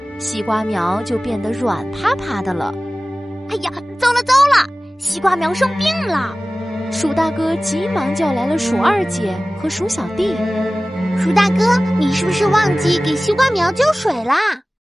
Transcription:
<<
  \new Staff \with { instrumentName = "Cello" } { \time 12/8 \key g \minor \tempo 4. = 51 a'4. g'2. r4. | d''1. | c''1. | }
  \new Staff \with { instrumentName = "Cello" } { \time 12/8 \key g \minor d'1~ d'4.~ d'16 r16 | bes'1. | a'1. | }
  \new Staff \with { instrumentName = "Cello" } { \clef bass \time 12/8 \key g \minor d'1~ d'4~ d'16 r8. | g4. a4. g4. bes8 f8 g8 | a4. fis4. d2~ d8 r8 | }
  \new Staff \with { instrumentName = "Cello" } { \clef bass \time 12/8 \key g \minor g,1~ g,4.~ g,16 r16 | g,1. | fis,1. | }
>>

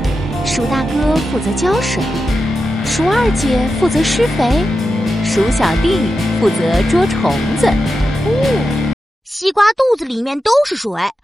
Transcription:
<<
  \new Staff \with { instrumentName = "String section" } { \time 4/4 \key d \minor \tempo 4 = 108 << { <f a''>2 <g' bes''>2 | <a' c'''>1~ | <a' c'''>1~ | <a' c'''>1 | } \\ { <c'' d''>2 <c'' e''>2 | <d'' f''>1 | <c'' e''>1 | <d'' f''>1 | } >> }
  \new Staff \with { instrumentName = "Clean electric guitar" } { \time 4/4 \key d \minor d,8 f'8 c'8 d8 c8 g'8 c''8 g'8 | d,4 d8 c'8 d8 a8 c'8 d8 | a,4 a8 e'8 a8 c'8 e'8 a8 | d,4 d8 c'8 d8 a8 c'8 d8 | }
  \new Staff \with { instrumentName = "Overdriven electric guitar" } { \clef bass \time 4/4 \key d \minor <d, a, d>4. <d, a, d>8 <c g c'>4. <c g c'>8 | r1 | r1 | r1 | }
  \new Staff \with { instrumentName = "Distorted electric guitar" } { \clef bass \time 4/4 \key d \minor r1 | <d, a, d>4 <d, a, d>8 <d, a, d>8 <d, a, d>4 <d, a, d>8 <d, a, d>8 | <a, e a>4 <a, e a>8 <a, e a>8 <a, e a>4 <a, e a>8 <a, e a>8 | <d, a, d>4 <d, a, d>8 <d, a, d>8 <d, a, d>4 <d, a, d>8 <d, a, d>8 | }
  \new Staff \with { instrumentName = "Fingered electric bass" } { \clef bass \time 4/4 \key d \minor f,,8 f,,8 f,,8 b,,8 c,8 c,8 c,8 e,,8 | d,,4 d,,8 d,,8 g,,8 d,,8 g,,4 | a,,8 g,8 a,,8 a,,8 a,,8 a,,8 a,,8 g,8 | d,,4 d,,8 d,,8 g,,8 d,,8 d,,4 | }
  \new DrumStaff \with { instrumentName = "Drums" } \drummode { \time 4/4 <hh bd>8 hh8 hh8 hh16 bd16 <hh sn>8 hh8 sn8 sn16 sn16 | <hh bd sn>8 hh8 <hh sn>8 hh16 bd16 <hh sn>16 bd16 hh8 <hh sn>8 hh8 | <hh bd sn>8 hh8 <hh sn>8 hh16 bd16 <hh sn>16 bd16 hh8 <hh sn>8 hh8 | <hh bd sn>8 hh8 <hh sn>8 hh16 bd16 <hh sn>16 bd16 hh8 <hh sn>8 hh8 | }
>>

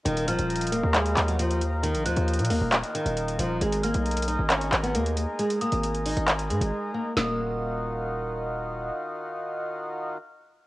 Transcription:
<<
  \new Staff \with { instrumentName = "Synth bell" } { \time 4/4 \key ees \minor \tempo 4 = 135 r8 f'''2.~ f'''8 | r8 ges'''2.~ ges'''8 | r8 f'''2.~ f'''8 | r8 ees'''4. r2 |
ees'''2. r4 | r1 | }
  \new Staff \with { instrumentName = "Accordion" } { \time 4/4 \key ees \minor << { <ees f' bes'>1~ | <ees f' bes'>1 | <aes aes' bes'>1~ | <aes aes' bes'>1 |
<ees ees' f' ges'>1~ | <ees ees' f' ges'>1 | } \\ { ees'1~ | ees'1~ | ees'1~ | ees'1 |
r1 | r1 | } >> }
  \new Staff \with { instrumentName = "Nylon-string guitar" } { \clef bass \time 4/4 \key ees \minor ees8 f4 bes8 aes8. ges16 f8 r8 | ees8 f4 bes8 r8 ees4 f8 | aes8 bes4 ees'8 des'8. ces'16 bes8 r8 | aes8 bes4 ees'8 r8 aes4 bes8 |
bes2. r4 | r1 | }
  \new Staff \with { instrumentName = "808-style bass" } { \clef bass \time 4/4 \key ees \minor ees,,8. ees,,4 ees,8. ees,4.~ | ees,16 bes,,16 ees,16 ees,8 bes,16 ees,16 ees,,8 r8 ees,,8. ees,,8 | aes,,8. ces,4 aes,,8. aes,,8 ees,8. r16 | r8. aes,,4 aes,,8. aes,16 aes,,16 r4 |
ees,,1 | r1 | }
  \new DrumStaff \with { instrumentName = "Drums" } \drummode { \time 4/4 hh16 hh16 hh16 hh16 hh32 hh32 hh32 hh32 hh8 <hc hh>16 hh16 <hc hh>16 hh16 hh16 hh16 hh8 | hh16 hh16 hh16 hh16 hh32 hh32 hh32 hh32 hho8 <hc hh>16 hh16 hh16 hh16 hh16 hh16 hh8 | hh16 hh16 hh16 hh16 hh32 hh32 hh32 hh32 hh8 <hc hh>16 hh16 <hc hh>16 hh16 hh16 hh16 hh8 | hh16 hh16 hh16 hh16 hh16 hh16 <hh hho>16 hh16 <hc hh>16 hh16 hh16 hh16 r4 |
sn4 r4 r4 r4 | r4 r4 r4 r4 | }
>>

